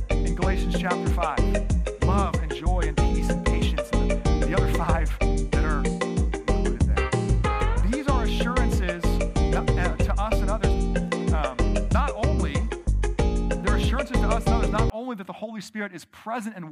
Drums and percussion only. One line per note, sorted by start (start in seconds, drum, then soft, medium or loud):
0.11 shaker medium
0.27 shaker loud
0.42 kick loud
0.42 low conga medium
0.42 shaker medium
0.59 shaker medium
0.74 low bongo medium
0.74 low conga medium
0.74 shaker medium
0.91 cross-stick loud
0.91 shaker loud
1.06 kick loud
1.06 high bongo medium
1.06 shaker medium
1.23 shaker soft
1.37 cross-stick loud
1.37 high bongo medium
1.37 low bongo medium
1.37 shaker medium
1.54 shaker loud
1.70 kick loud
1.70 low conga medium
1.70 shaker medium
1.87 shaker medium
2.02 cross-stick medium
2.02 mid tom loud
2.02 shaker medium
2.18 low bongo medium
2.18 shaker medium
2.34 kick medium
2.34 cross-stick medium
2.34 high bongo medium
2.34 shaker medium
2.51 shaker soft
2.66 shaker medium
2.82 shaker loud
2.97 kick loud
2.97 low conga medium
2.97 shaker medium
3.15 shaker medium
3.30 low bongo medium
3.30 low conga medium
3.30 shaker medium
3.46 cross-stick loud
3.46 shaker loud
3.62 kick loud
3.62 high bongo medium
3.62 shaker medium
3.79 shaker medium
3.93 cross-stick loud
3.93 high bongo medium
3.93 low bongo medium
3.93 shaker medium
4.10 shaker loud
4.25 kick loud
4.25 low conga medium
4.25 shaker medium
4.42 shaker medium
4.57 cross-stick loud
4.57 mid tom loud
4.57 shaker medium
4.73 cross-stick loud
4.73 low bongo medium
4.73 shaker medium
4.89 kick medium
4.89 high bongo medium
4.89 shaker medium
5.06 shaker soft
5.22 shaker medium
5.37 shaker loud
5.53 kick loud
5.53 low conga medium
5.53 shaker medium
5.70 shaker medium
5.85 open hi-hat medium
5.85 low bongo medium
5.85 low conga medium
5.85 shaker medium
6.01 cross-stick loud
6.01 shaker loud
6.17 kick loud
6.17 high bongo medium
6.17 shaker medium
6.34 shaker medium
6.48 cross-stick loud
6.48 high bongo medium
6.48 low bongo medium
6.48 shaker medium
6.65 shaker loud
6.80 kick loud
6.80 low conga medium
6.80 shaker medium
6.97 shaker medium
7.12 cross-stick loud
7.12 mid tom loud
7.12 open hi-hat medium
7.12 shaker medium
7.29 mid tom loud
7.29 low bongo medium
7.29 shaker medium
7.44 kick medium
7.44 cross-stick medium
7.44 high bongo medium
7.44 shaker medium
7.61 shaker soft
7.77 shaker medium
7.93 shaker loud
8.08 kick loud
8.08 low conga medium
8.08 shaker medium
8.25 shaker medium
8.40 low bongo medium
8.40 low conga medium
8.40 shaker medium
8.57 cross-stick loud
8.57 shaker loud
8.72 kick loud
8.72 high bongo medium
8.72 shaker medium
8.89 shaker soft
9.03 cross-stick medium
9.03 high bongo medium
9.03 low bongo medium
9.03 shaker medium
9.21 shaker loud
9.36 kick loud
9.36 low conga medium
9.36 shaker medium
9.52 shaker medium
9.68 cross-stick loud
9.68 mid tom loud
9.68 shaker medium
9.84 cross-stick loud
9.84 low bongo medium
9.84 shaker medium
10.00 kick medium
10.00 high bongo medium
10.00 shaker medium
10.17 shaker soft
10.32 shaker medium
10.48 shaker medium
10.63 kick loud
10.63 low conga medium
10.63 shaker medium
10.80 shaker medium
10.96 low bongo medium
10.96 low conga medium
10.96 shaker medium
11.12 cross-stick loud
11.12 shaker loud
11.27 kick loud
11.27 high bongo medium
11.27 shaker medium
11.45 shaker medium
11.59 cross-stick loud
11.59 high bongo medium
11.59 low bongo medium
11.59 shaker medium
11.76 shaker loud
11.91 kick loud
11.91 low conga medium
11.91 shaker medium
12.08 shaker medium
12.23 cross-stick medium
12.23 mid tom loud
12.23 shaker medium
12.39 low bongo medium
12.39 shaker medium
12.55 kick medium
12.55 cross-stick medium
12.55 high bongo medium
12.55 shaker medium
12.72 shaker soft
12.88 shaker medium
13.03 shaker loud
13.19 kick loud
13.19 low conga medium
13.19 shaker medium
13.36 shaker medium
13.51 low bongo medium
13.51 low conga medium
13.51 shaker medium
13.67 cross-stick loud
13.67 shaker loud
13.83 kick loud
13.83 high bongo medium
13.83 shaker medium
14.00 shaker soft
14.14 cross-stick loud
14.14 high bongo medium
14.14 low bongo medium
14.14 shaker medium
14.31 shaker loud
14.47 kick loud
14.47 low conga medium
14.47 shaker medium
14.63 shaker medium
14.78 cross-stick medium
14.78 mid tom loud
14.78 shaker medium